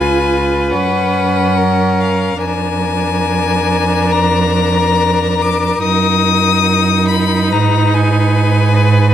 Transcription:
0.00 0.73 C#2 soft
0.00 0.73 F4 soft
0.00 1.58 B4 soft
0.00 0.73 G#5 medium
0.71 2.39 F#2 soft
0.71 2.38 C#4 soft
0.71 2.02 F#5 medium
1.56 2.38 A#4 soft
2.00 2.41 F5 soft
2.38 5.78 F2 soft
2.38 5.77 D4 soft
2.38 7.46 A#4 soft
2.38 4.13 G#5 medium
4.12 5.43 A#5 medium
5.41 5.82 D6 medium
5.82 7.53 F#2 medium
5.82 9.14 D#4 medium
5.82 7.06 D#6 medium
7.08 7.53 B5 medium
7.51 9.14 G#2 medium
7.51 9.14 B4 soft
7.51 7.96 A#5 medium
7.94 9.14 G#5 medium

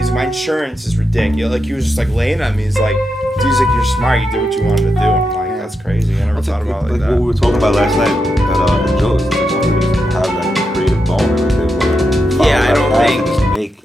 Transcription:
0.00 0.15 A1 medium
0.00 0.53 F#4 medium
0.73 muted fingered electric bass stroke soft
0.86 1.18 A1 medium
1.18 1.72 D2 medium
1.80 1.96 D2 medium
1.98 2.10 C2 medium
2.11 2.38 F#1 medium
2.42 2.97 G1 medium
2.76 3.38 C5 medium
3.23 muted fingered electric bass stroke soft
3.36 3.63 G1 medium
3.36 4.01 B4 medium
3.67 3.95 C2 medium
3.99 4.14 B1 medium
3.99 4.32 A4 medium
4.34 4.91 G4 medium
4.61 5.16 A1 medium
4.96 5.53 F#4 medium
5.74 muted fingered electric bass stroke soft
5.87 6.14 A1 medium
6.19 6.73 D2 medium
6.81 6.97 D2 medium
6.99 7.10 C2 medium
7.13 7.28 E1 medium
7.31 7.42 F#1 medium
7.42 7.98 G1 medium
7.42 7.81 A3 medium
7.42 7.81 B3 medium
7.42 7.81 D4 medium
7.42 7.81 F#4 medium
7.42 kick medium
7.42 closed hi-hat medium
7.42 muted conga soft
7.60 closed hi-hat soft
7.73 closed hi-hat medium
7.73 muted conga soft
7.77 8.35 A4 medium
7.93 8.68 A3 medium
7.93 8.69 B3 soft
7.93 8.68 D4 medium
7.93 8.69 G4 medium
7.93 closed hi-hat soft
7.93 high conga medium
8.06 cross-stick medium
8.06 closed hi-hat medium
8.25 muted fingered electric bass stroke soft
8.25 closed hi-hat soft
8.25 low conga soft
8.37 8.64 G1 medium
8.37 8.70 B4 medium
8.37 kick medium
8.37 closed hi-hat medium
8.37 muted conga soft
8.37 high conga medium
8.55 closed hi-hat soft
8.67 8.96 C2 medium
8.67 9.31 B2 medium
8.67 9.31 G3 medium
8.67 9.31 D4 medium
8.67 9.31 E4 medium
8.67 kick medium
8.67 closed hi-hat medium
8.67 muted conga soft
8.67 high conga medium
8.72 9.34 C5 medium
8.87 cross-stick soft
8.87 closed hi-hat soft
9.00 9.15 B1 medium
9.00 kick medium
9.00 closed hi-hat medium
9.19 closed hi-hat soft
9.19 high conga soft
9.31 9.97 C#5 medium
9.31 cross-stick medium
9.31 closed hi-hat medium
9.49 9.61 G3 medium
9.49 9.61 B3 medium
9.49 9.63 D4 medium
9.49 9.63 G4 medium
9.49 closed hi-hat soft
9.49 high conga medium
9.62 10.17 A1 medium
9.62 10.25 G3 medium
9.62 10.25 B3 medium
9.62 10.25 C#4 medium
9.62 10.26 F#4 medium
9.62 closed hi-hat medium
9.62 muted conga soft
9.62 low conga medium
9.81 cross-stick soft
9.81 closed hi-hat soft
9.94 10.05 B4 medium
9.94 kick medium
9.94 closed hi-hat medium
9.94 muted conga soft
10.11 closed hi-hat soft
10.24 12.10 A4 medium
10.24 closed hi-hat medium
10.24 muted conga soft
10.42 11.18 G3 medium
10.42 11.17 B3 medium
10.42 11.19 C#4 medium
10.42 11.19 G4 medium
10.42 closed hi-hat soft
10.42 high conga medium
10.55 cross-stick medium
10.55 closed hi-hat medium
10.55 muted conga soft
10.74 muted fingered electric bass stroke soft
10.74 closed hi-hat soft
10.74 low conga soft
10.87 11.19 A1 medium
10.87 kick medium
10.87 closed hi-hat medium
10.87 high conga medium
11.06 closed hi-hat soft
11.18 11.73 D2 medium
11.18 11.71 B3 medium
11.18 11.71 C4 medium
11.18 11.71 E4 medium
11.18 11.71 F#4 medium
11.18 closed hi-hat medium
11.18 muted conga soft
11.18 high conga medium
11.37 closed hi-hat soft
11.50 kick medium
11.50 closed hi-hat medium
11.50 muted conga soft
11.69 closed hi-hat soft
11.69 high conga soft
11.80 11.97 D2 medium
11.80 11.96 A3 medium
11.80 11.96 C4 medium
11.80 11.96 E4 medium
11.80 11.97 F#4 medium
11.80 cross-stick medium
11.80 closed hi-hat medium
11.99 12.11 C2 medium
11.99 12.35 A3 medium
11.99 12.36 C4 medium
11.99 12.36 E4 medium
11.99 12.36 F#4 medium
11.99 closed hi-hat soft
11.99 high conga medium
12.12 12.40 F#1 medium
12.12 closed hi-hat medium
12.12 muted conga soft
12.12 low conga medium
12.31 closed hi-hat soft
12.43 12.98 G1 medium
12.43 12.82 A3 medium
12.43 12.82 B3 medium
12.43 12.82 D4 medium
12.43 12.83 F#4 medium
12.43 kick medium
12.43 closed hi-hat medium
12.43 muted conga soft
12.61 closed hi-hat soft
12.75 13.41 C5 medium
12.75 closed hi-hat medium
12.94 13.55 B2 medium
12.94 13.55 A3 medium
12.94 13.55 D4 medium
12.94 13.55 E4 medium
12.94 closed hi-hat soft
12.94 high conga medium
13.07 cross-stick medium
13.07 closed hi-hat medium
13.07 muted conga soft
13.25 muted fingered electric bass stroke soft
13.25 closed hi-hat soft
13.25 low conga medium
13.38 13.55 G1 medium
13.38 13.55 B4 medium
13.38 kick medium
13.38 closed hi-hat medium
13.38 high conga medium

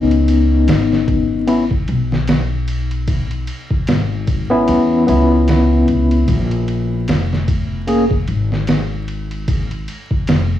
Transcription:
0.00 0.65 C#2 medium
0.00 1.43 B3 medium
0.00 1.44 C#4 medium
0.00 1.44 D#4 medium
0.11 ride soft
0.28 ride medium
0.68 1.85 G#1 medium
0.68 snare loud
0.68 ride medium
0.92 snare soft
1.08 kick medium
1.08 ride medium
1.47 1.63 B3 medium
1.47 1.64 C#4 medium
1.47 1.64 E4 medium
1.47 ride medium
1.71 kick medium
1.88 3.45 B1 medium
1.88 ride medium
2.12 snare soft
2.27 snare loud
2.27 ride medium
2.68 ride medium
2.91 ride soft
3.07 kick loud
3.07 ride medium
3.31 ride soft
3.47 ride medium
3.71 kick medium
3.87 4.65 G#1 medium
3.87 snare loud
3.87 ride medium
4.27 kick medium
4.27 ride medium
4.50 5.03 B3 medium
4.50 5.04 C#4 medium
4.50 5.04 E4 loud
4.68 5.04 E2 medium
4.68 ride medium
5.07 5.85 C#2 loud
5.07 6.25 B3 medium
5.07 6.26 C#4 medium
5.07 6.26 E4 medium
5.07 ride medium
5.48 snare medium
5.48 ride medium
5.88 6.24 C#2 medium
5.88 ride medium
6.11 ride soft
6.28 7.05 A#1 medium
6.28 kick loud
6.28 ride medium
6.51 ride soft
6.68 ride medium
7.08 8.25 F1 medium
7.08 snare loud
7.08 ride medium
7.33 snare soft
7.48 kick medium
7.48 ride medium
7.87 8.03 A#3 medium
7.87 8.04 C#4 medium
7.87 8.04 G#4 medium
7.87 ride medium
8.11 kick medium
8.28 9.85 G#1 medium
8.28 ride medium
8.52 snare soft
8.67 snare loud
8.67 ride medium
9.08 ride medium
9.31 ride soft
9.48 kick loud
9.48 ride medium
9.71 ride soft
9.88 ride medium
10.11 kick medium
10.28 10.60 F1 medium
10.28 snare loud
10.28 ride medium

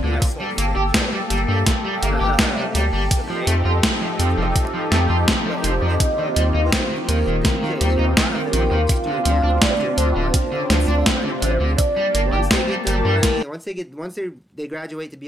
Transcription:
0.00 0.20 D2 medium
0.00 0.13 D3 loud
0.00 0.18 C4 medium
0.00 0.19 D4 medium
0.00 0.18 F4 medium
0.22 3.08 A#3 medium
0.22 8.85 G4 medium
0.22 3.08 A4 medium
0.22 kick loud
0.22 closed hi-hat loud
0.40 0.49 G3 medium
0.58 0.74 G1 loud
0.58 0.63 A#3 medium
0.58 closed hi-hat medium
0.76 0.92 G1 medium
0.76 0.82 G4 loud
0.94 kick loud
0.94 snare loud
0.94 closed hi-hat medium
1.12 1.18 G3 loud
1.30 1.46 G1 medium
1.30 1.39 G3 medium
1.30 closed hi-hat medium
1.48 1.64 G2 medium
1.48 1.57 G3 loud
1.66 kick loud
1.66 snare medium
1.66 closed hi-hat medium
1.84 1.94 G3 medium
2.02 2.18 G1 medium
2.02 2.08 A#3 medium
2.02 closed hi-hat medium
2.20 2.36 G1 medium
2.20 2.26 G4 loud
2.39 kick loud
2.39 snare loud
2.39 closed hi-hat medium
2.57 2.62 G3 loud
2.75 2.91 D2 loud
2.75 2.84 G3 medium
2.75 closed hi-hat medium
2.93 3.09 G1 medium
2.93 3.02 G3 loud
3.11 5.97 F3 medium
3.11 11.75 C4 medium
3.11 5.97 D#4 medium
3.11 5.97 A4 medium
3.11 kick loud
3.11 closed hi-hat medium
3.29 3.38 F3 medium
3.47 3.63 F2 medium
3.47 3.53 A3 medium
3.47 closed hi-hat medium
3.65 3.81 F2 medium
3.65 3.71 F4 loud
3.83 kick loud
3.83 snare loud
3.83 closed hi-hat loud
4.01 4.07 F3 loud
4.19 4.35 F2 medium
4.19 4.28 F3 medium
4.19 closed hi-hat medium
4.37 4.53 F1 medium
4.37 4.47 F3 loud
4.56 kick loud
4.56 closed hi-hat medium
4.74 4.83 F3 medium
4.92 5.08 F2 loud
4.92 4.97 A3 medium
4.92 snare medium
4.92 closed hi-hat medium
5.10 5.26 F2 medium
5.10 5.15 F4 loud
5.28 kick loud
5.28 snare loud
5.28 closed hi-hat medium
5.46 5.51 F3 loud
5.64 5.80 F1 medium
5.64 5.73 F3 medium
5.64 closed hi-hat medium
5.82 5.98 F2 medium
5.82 5.91 F3 loud
6.00 8.86 D#3 medium
6.00 8.86 A#3 medium
6.00 11.74 F4 medium
6.00 6.74 D#5 loud
6.00 kick loud
6.00 closed hi-hat medium
6.18 6.27 D#3 medium
6.36 6.52 D#2 loud
6.36 6.42 G3 medium
6.36 closed hi-hat medium
6.54 6.70 D#2 medium
6.54 6.60 D#4 loud
6.72 7.10 C5 loud
6.72 kick loud
6.72 snare loud
6.72 closed hi-hat medium
6.91 6.96 D#3 loud
7.09 7.24 D#2 medium
7.09 7.18 D#3 medium
7.09 7.44 A#4 medium
7.09 closed hi-hat medium
7.27 7.43 D#1 medium
7.27 7.36 D#3 loud
7.45 7.82 A#4 loud
7.45 kick loud
7.45 snare medium
7.45 closed hi-hat medium
7.63 7.72 D#3 medium
7.81 7.97 D#2 loud
7.81 7.86 G3 medium
7.81 8.10 C5 loud
7.81 closed hi-hat medium
7.99 8.15 D#2 medium
7.99 8.04 D#4 loud
8.10 8.19 C5 medium
8.17 8.91 A#4 loud
8.17 kick loud
8.17 snare loud
8.17 closed hi-hat medium
8.35 8.41 D#3 loud
8.53 8.69 A#1 loud
8.53 8.62 D#3 medium
8.53 closed hi-hat medium
8.71 8.87 D#2 medium
8.71 8.80 D#3 loud
8.89 11.76 D4 medium
8.89 9.63 F5 loud
8.89 kick loud
8.89 closed hi-hat medium
9.07 9.16 D3 medium
9.25 9.41 D2 loud
9.25 9.31 F3 medium
9.25 closed hi-hat medium
9.43 9.59 D2 medium
9.43 9.49 D4 loud
9.62 9.99 D5 loud
9.62 kick loud
9.62 snare loud
9.62 closed hi-hat medium
9.80 9.85 D3 loud
9.98 10.14 D2 loud
9.98 10.07 D3 medium
9.98 10.71 C5 loud
9.98 closed hi-hat medium
10.16 10.32 D1 medium
10.16 10.25 D3 loud
10.34 kick loud
10.34 closed hi-hat medium
10.52 10.61 D3 medium
10.70 10.86 D2 medium
10.70 10.75 F3 medium
10.70 11.07 D5 loud
10.70 snare medium
10.70 closed hi-hat medium
10.88 11.04 D2 medium
10.88 10.93 D4 loud
11.06 11.78 C5 loud
11.06 kick loud
11.06 snare loud
11.06 closed hi-hat medium
11.24 11.30 D3 loud
11.42 11.58 A1 medium
11.42 11.51 D3 medium
11.42 closed hi-hat medium
11.60 11.76 D2 medium
11.60 11.69 D3 loud
11.78 13.43 A#3 medium
11.78 13.43 G4 medium
11.78 12.47 D5 loud
11.78 13.43 A5 medium
11.78 kick loud
11.78 closed hi-hat medium
11.96 12.06 G3 medium
12.15 12.30 G1 medium
12.15 12.20 A#3 medium
12.15 closed hi-hat medium
12.33 12.49 G1 medium
12.33 12.38 G4 loud
12.51 12.84 C5 medium
12.51 kick loud
12.51 snare loud
12.51 closed hi-hat loud
12.69 12.74 G3 loud
12.87 13.03 G1 medium
12.87 12.96 G3 medium
12.87 13.43 A#4 loud
12.87 closed hi-hat medium
13.05 13.21 G2 medium
13.05 13.14 G3 loud
13.23 kick loud
13.23 snare medium
13.23 closed hi-hat medium

